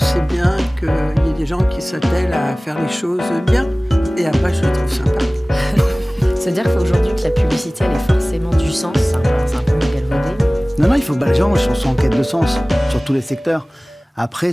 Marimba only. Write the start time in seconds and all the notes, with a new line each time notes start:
3.47 F#4
3.91 E4
4.34 G4
4.63 F#4
5.06 A4
5.78 A#4
6.21 F#4
6.65 A#4
6.94 A4
7.22 B4
8.09 F#4
8.52 E4
8.96 A4
9.24 B4
9.68 A4
10.40 A#4
10.83 C#5
11.26 A#4
11.55 B4
11.98 A4
12.13 D5
12.71 D5